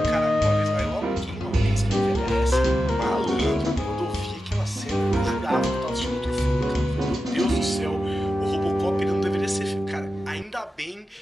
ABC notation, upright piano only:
X:1
M:4/4
L:1/8
Q:"Swing" 1/4=161
K:Eb
V:1 name="Upright piano"
z4 z [G,CFB] z2 | [G,CFB]3 z3 [G,CFG] z | [^G,_D_GB]2 [^G,D_GB] z4 z | z3 [G,CFB] z [G,CFB] z2 |
z3 [^G,_D_G=B] z [^G,D_GB] z2 | [E,,E,G,DF]8- | [E,,E,G,DF]8 |]